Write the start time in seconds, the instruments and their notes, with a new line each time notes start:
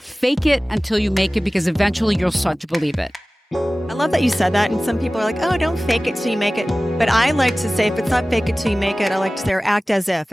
0.37 analog synth bass B1, kick
0.77 kick
0.97 analog synth bass C#2
1.17 finger snap
1.57 analog synth bass E2
1.75 analog synth bass E2, kick
1.96 analog synth bass D#2
2.15 kick
2.35 analog synth bass C#2, kick
2.75 finger snap
2.94 kick
3.15 finger snap
3.51 analog synth bass E2, fm electric piano E3 B3 F#4 G#4 C#5, analog synth pad F#3 B3 C#4 F#4 G#4
4.13 analog synth bass F#2
4.32 finger snap
4.70 analog synth bass E2, fm electric piano B3 E4 F#4 G#4 B4
4.92 analog synth bass E2
5.32 analog synth bass D#2
5.51 analog synth bass D#2, kick
5.91 finger snap
6.67 analog synth bass E2, fm electric piano E3 B3 F#4 G#4 B4, kick
7.09 kick
7.29 analog synth bass F#2
7.48 finger snap
7.86 analog synth bass E2, fm electric piano E3 B3 F#4 G#4 C#5
8.05 analog synth bass E2, fm electric piano E3 B3 F#4 G#4 D#5, kick
8.27 analog synth bass D#2
8.47 kick
8.66 analog synth bass C#2, clean electric guitar F#4 B4, fm electric piano F#5, kick
8.86 clean electric guitar D#4 G#4, fm electric piano D#5 B5
9.06 fm electric piano B4 G#5, finger snap
9.26 clean electric guitar B3 E4, fm electric piano F#5
9.43 analog synth bass A1, fm electric piano A2 A3 C4 G#4, analog synth pad A3 G#4, kick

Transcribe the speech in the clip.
Fake it until you make it because eventually you'll start to believe it. I love that you said that. And some people are like, oh, don't fake it till you make it. But I like to say, if it's not fake it till you make it, I like to say, act as if.